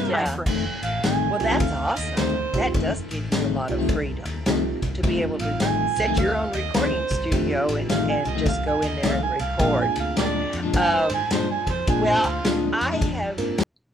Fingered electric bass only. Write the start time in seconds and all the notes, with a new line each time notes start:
Already playing: G2
0.26 E2
0.46 F1
0.83 A1
1.04 A1
1.41 C2
1.60 D2
1.98 D#2
2.19 D2
2.54 C2
2.74 F1
3.12 A1
3.33 A1
3.69 C2
3.89 C2
4.25 D#2
4.46 C2
4.82 C2
5.03 F1
5.40 A1
5.61 A1
5.97 C2
6.17 D2
6.54 D#2
6.75 D2
7.11 C2
7.32 F1
7.69 A1
7.90 A1
8.25 C2
8.46 C2
8.83 D#2
9.04 C2
9.40 C2
9.60 A#1
9.97 D2
10.18 D2
10.54 F2
10.73 G2
11.11 G#2
11.32 G2
11.67 F2
11.88 A#1
12.24 D2
12.45 D2
12.81 F2
13.02 F2
13.38 G#2
13.59 F2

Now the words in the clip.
time Yeah. frame. Well, that's awesome. That does give you a lot of freedom to be able to set your own recording studio and, and just go in there and record. Um, well, I have